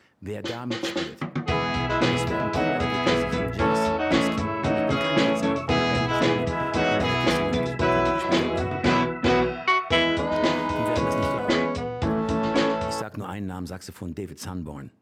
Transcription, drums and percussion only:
0.44 snare
0.70 snare
0.83 snare
0.96 snare
1.21 mid tom
1.35 mid tom
1.48 kick, closed hi-hat
1.74 kick, closed hi-hat, muted conga
1.89 snare
2.01 snare, closed hi-hat, high conga
2.27 kick, closed hi-hat, muted conga
2.40 low conga
2.53 kick, closed hi-hat
2.80 kick, closed hi-hat, muted conga
2.94 closed hi-hat
3.06 snare, closed hi-hat, high conga
3.32 kick, closed hi-hat, high conga
3.59 kick, closed hi-hat
3.85 closed hi-hat, muted conga
4.11 snare, closed hi-hat, high conga
4.25 snare
4.37 kick, closed hi-hat, muted conga
4.63 kick, closed hi-hat, low conga
4.89 kick, closed hi-hat, muted conga, low conga
5.04 closed hi-hat
5.16 snare, closed hi-hat, high conga
5.42 closed hi-hat, high conga
5.56 closed hi-hat
5.69 kick, closed hi-hat
5.95 kick, closed hi-hat
6.21 snare, closed hi-hat, high conga
6.46 kick, closed hi-hat, muted conga
6.60 low conga
6.73 kick, closed hi-hat
7.00 kick, closed hi-hat, muted conga
7.26 snare, closed hi-hat, high conga
7.53 kick, closed hi-hat, high conga
7.66 closed hi-hat
7.79 kick, closed hi-hat
8.05 closed hi-hat, muted conga
8.19 snare
8.31 snare, closed hi-hat, high conga
8.57 kick, closed hi-hat, muted conga
8.71 low conga
8.84 kick, snare, crash
9.24 kick, snare, crash
9.90 kick, closed hi-hat
10.17 kick, closed hi-hat
10.31 snare
10.43 snare, closed hi-hat
10.56 snare
10.69 kick, closed hi-hat
10.95 kick, closed hi-hat
11.22 kick, closed hi-hat
11.49 snare, closed hi-hat
11.75 kick, closed hi-hat
12.01 kick, closed hi-hat
12.28 kick, closed hi-hat
12.42 snare
12.55 snare, closed hi-hat
12.68 snare
12.81 kick, closed hi-hat

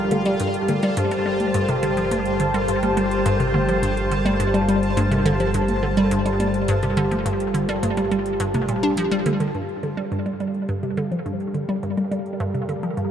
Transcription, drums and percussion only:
0.11 closed hi-hat, high tom
0.25 closed hi-hat
0.40 closed hi-hat
0.54 closed hi-hat
0.68 closed hi-hat, high tom
0.83 closed hi-hat
0.97 closed hi-hat
1.11 closed hi-hat
1.40 closed hi-hat, high tom
1.54 closed hi-hat
1.69 closed hi-hat
1.83 closed hi-hat
1.97 closed hi-hat
2.11 closed hi-hat, high tom
2.26 closed hi-hat
2.40 closed hi-hat
2.54 closed hi-hat
2.68 closed hi-hat
2.83 closed hi-hat, high tom
2.97 closed hi-hat
3.11 closed hi-hat
3.26 closed hi-hat
3.40 closed hi-hat
3.54 high tom
3.69 closed hi-hat
3.83 closed hi-hat
3.97 closed hi-hat
4.12 closed hi-hat
4.26 closed hi-hat, high tom
4.40 closed hi-hat
4.54 closed hi-hat
4.69 closed hi-hat
4.83 closed hi-hat
4.97 closed hi-hat, high tom
5.12 closed hi-hat
5.26 closed hi-hat
5.40 closed hi-hat
5.54 closed hi-hat
5.68 closed hi-hat, high tom
5.97 closed hi-hat
6.11 closed hi-hat
6.26 closed hi-hat
6.40 closed hi-hat, high tom
6.54 closed hi-hat
6.68 closed hi-hat
6.83 closed hi-hat
6.97 closed hi-hat
7.12 closed hi-hat, high tom
7.26 closed hi-hat
7.40 closed hi-hat
7.55 closed hi-hat
7.69 closed hi-hat
7.83 closed hi-hat, high tom
7.97 closed hi-hat
8.11 closed hi-hat
8.26 closed hi-hat
8.40 closed hi-hat
8.54 closed hi-hat, high tom
8.69 closed hi-hat
8.83 closed hi-hat
8.97 closed hi-hat
9.12 closed hi-hat
9.26 closed hi-hat, high tom
9.40 closed hi-hat
9.55 closed hi-hat
9.69 closed hi-hat
9.83 closed hi-hat, high tom
9.98 closed hi-hat
10.12 closed hi-hat
10.26 closed hi-hat
10.40 closed hi-hat
10.54 closed hi-hat, high tom
10.69 closed hi-hat
10.83 closed hi-hat
10.97 closed hi-hat
11.12 closed hi-hat
11.26 closed hi-hat, high tom
11.40 closed hi-hat
11.55 closed hi-hat
11.69 closed hi-hat
11.83 closed hi-hat
11.97 closed hi-hat, high tom
12.12 closed hi-hat
12.26 closed hi-hat
12.40 closed hi-hat
12.55 closed hi-hat
12.69 closed hi-hat, high tom
12.83 closed hi-hat
12.97 closed hi-hat

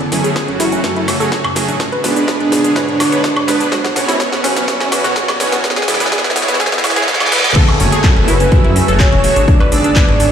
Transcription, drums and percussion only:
0.00 closed hi-hat
0.12 snare, open hi-hat, shaker
0.24 closed hi-hat, shaker
0.36 kick, snare, closed hi-hat, shaker
0.48 closed hi-hat
0.60 snare, open hi-hat, shaker
0.72 closed hi-hat, shaker
0.84 kick, snare, closed hi-hat, shaker
0.96 closed hi-hat
1.08 snare, open hi-hat, high woodblock, shaker
1.20 closed hi-hat, shaker
1.32 kick, snare, closed hi-hat, shaker
1.44 closed hi-hat, high woodblock
1.56 snare, open hi-hat, shaker
1.68 closed hi-hat, shaker
1.80 kick, snare, closed hi-hat, shaker
1.92 closed hi-hat
2.04 snare, open hi-hat, shaker
2.16 closed hi-hat, shaker
2.28 kick, snare, closed hi-hat, shaker
2.40 closed hi-hat
2.52 snare, open hi-hat, shaker
2.64 closed hi-hat, shaker
2.76 kick, snare, closed hi-hat, shaker
2.89 closed hi-hat
3.00 snare, open hi-hat, high woodblock, shaker
3.12 closed hi-hat, shaker
3.24 kick, snare, closed hi-hat, shaker
3.36 closed hi-hat, high woodblock
3.48 snare, open hi-hat, shaker
3.60 closed hi-hat, shaker
3.72 kick, snare, closed hi-hat, shaker
3.84 snare, closed hi-hat
3.96 snare, open hi-hat, shaker
4.09 snare, closed hi-hat, shaker
4.20 kick, snare, closed hi-hat, shaker
4.33 snare, closed hi-hat
4.44 snare, open hi-hat, shaker
4.56 snare, closed hi-hat, shaker
4.68 kick, snare, closed hi-hat, shaker
4.80 snare, closed hi-hat
4.92 snare, open hi-hat, high woodblock, shaker
5.04 snare, closed hi-hat, shaker
5.16 kick, snare, closed hi-hat, shaker
5.28 snare, closed hi-hat, high woodblock
5.40 snare, open hi-hat, shaker
5.52 snare, closed hi-hat, shaker
5.64 kick, snare, closed hi-hat, shaker
5.70 snare
5.76 snare, closed hi-hat
5.82 snare
5.88 snare, open hi-hat, shaker
5.94 snare
6.00 snare, closed hi-hat, shaker
6.06 snare
6.12 kick, snare, closed hi-hat, shaker
6.18 snare
6.24 snare, closed hi-hat
6.30 snare
6.36 snare, open hi-hat, shaker
6.42 snare
6.48 snare, closed hi-hat, shaker
6.54 snare
6.60 kick, snare, closed hi-hat, shaker
6.66 snare
6.72 snare, closed hi-hat
6.78 snare
6.84 snare, open hi-hat, high woodblock, shaker
6.90 snare
6.96 snare, closed hi-hat, shaker
7.02 snare
7.08 kick, snare, closed hi-hat, shaker
7.14 snare
7.20 snare, closed hi-hat, high woodblock
7.26 snare
7.32 snare, open hi-hat, shaker
7.38 snare
7.44 snare, closed hi-hat, shaker
7.50 snare
7.56 kick, closed hi-hat, crash, shaker
7.68 closed hi-hat, high woodblock
7.80 open hi-hat, shaker
7.92 closed hi-hat, shaker
8.04 kick, clap, closed hi-hat, shaker
8.16 closed hi-hat
8.28 open hi-hat, shaker
8.40 closed hi-hat, shaker
8.52 kick, closed hi-hat, shaker
8.64 closed hi-hat
8.76 open hi-hat, shaker
8.88 closed hi-hat, shaker
9.00 kick, clap, closed hi-hat, shaker
9.12 closed hi-hat
9.24 open hi-hat, shaker
9.36 closed hi-hat, shaker
9.48 kick, closed hi-hat, shaker
9.60 closed hi-hat, high woodblock
9.72 open hi-hat, shaker
9.84 closed hi-hat, shaker
9.96 kick, clap, closed hi-hat, shaker
10.08 closed hi-hat
10.20 open hi-hat, shaker

